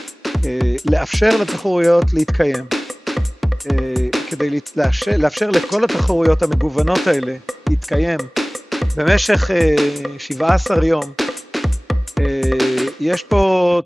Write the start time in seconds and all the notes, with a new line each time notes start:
0.08 closed hi-hat
0.25 snare
0.35 kick
0.43 closed hi-hat
0.61 kick
0.78 closed hi-hat
0.88 kick
1.13 kick, closed hi-hat
1.31 snare
1.49 snare, closed hi-hat
1.58 closed hi-hat
1.84 closed hi-hat
2.02 kick
2.19 closed hi-hat
2.28 kick, cross-stick
2.54 cross-stick, closed hi-hat
2.72 snare
2.90 cross-stick, closed hi-hat
3.07 snare
3.17 kick, cross-stick
3.25 closed hi-hat
3.43 kick
3.52 cross-stick
3.60 closed hi-hat
3.70 kick
3.78 cross-stick
3.96 kick, closed hi-hat
4.14 cross-stick, snare
4.31 closed hi-hat
4.40 cross-stick
4.67 closed hi-hat
4.84 kick
5.02 cross-stick, closed hi-hat
5.11 kick
5.37 cross-stick, closed hi-hat
5.54 snare
5.64 cross-stick
5.72 closed hi-hat
5.90 snare
5.99 kick, cross-stick
6.08 closed hi-hat
6.25 kick, cross-stick
6.43 closed hi-hat
6.52 kick
6.61 cross-stick
6.78 kick, closed hi-hat
6.87 cross-stick
6.96 snare
7.14 closed hi-hat
7.23 cross-stick
7.49 cross-stick, closed hi-hat
7.67 kick
7.84 closed hi-hat
7.93 kick, cross-stick
8.19 cross-stick, closed hi-hat
8.37 snare
8.55 cross-stick, closed hi-hat
8.72 snare
8.82 kick, cross-stick
8.90 closed hi-hat
9.08 kick
9.17 cross-stick
9.25 closed hi-hat
9.35 kick
9.43 cross-stick
9.60 kick, closed hi-hat
9.78 cross-stick, snare
9.96 closed hi-hat
10.05 cross-stick
10.31 closed hi-hat
10.40 cross-stick
10.49 kick
10.66 cross-stick, closed hi-hat
10.76 kick
11.02 cross-stick, closed hi-hat
11.19 snare
11.28 cross-stick
11.37 closed hi-hat
11.55 snare
11.64 kick, cross-stick
11.73 closed hi-hat
11.90 kick, cross-stick
12.08 closed hi-hat
12.17 kick
12.25 cross-stick
12.43 kick, closed hi-hat
12.52 cross-stick
12.60 snare
12.78 snare, closed hi-hat
12.88 cross-stick, closed hi-hat
13.13 cross-stick, closed hi-hat
13.31 kick, crash